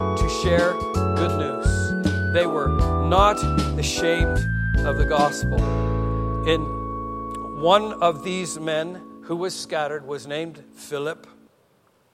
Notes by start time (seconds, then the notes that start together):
Already playing: F#2 A3 E4 F#4 G#4 B4 C#6
0.20 kick, closed hi-hat
0.43 E2, snare
0.58 C#6, snare, closed hi-hat
0.80 muted fingered electric bass stroke, closed hi-hat
0.93 F#2 A3 E4 F#4 G#4 C#5 E6, closed hi-hat
1.14 A3 E4 F#4 G#4 C#5, snare
1.29 closed hi-hat
1.63 F#2 F6, kick
1.67 F#6, closed hi-hat
1.90 F#3
2.03 F#2 F#6, snare, closed hi-hat
2.40 A3 E4 F#4 G#4 D6, closed hi-hat
2.45 C#4
2.66 D#2
2.79 E2 B3 D4 E4 G4 D5, kick, closed hi-hat
3.17 E6, kick, closed hi-hat
3.42 D2, snare
3.57 snare, closed hi-hat
3.81 closed hi-hat
3.96 B3 D4 E4 G4 B4 F#6, muted fingered electric bass stroke, closed hi-hat
4.19 E2 B3 D4 E4 G4 B4, kick
4.36 A1 G6, kick, closed hi-hat
4.74 A3 C#4 E4 G4, kick, closed hi-hat
4.79 B4
4.85 C#5
5.00 kick
5.17 snare, closed hi-hat
5.42 B1
5.52 A3 C#4
5.58 A1 E4 C#6, kick, crash
5.63 G#4 B4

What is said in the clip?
to share good news. They were not ashamed of the gospel. In one of these men who was scattered was named Philip.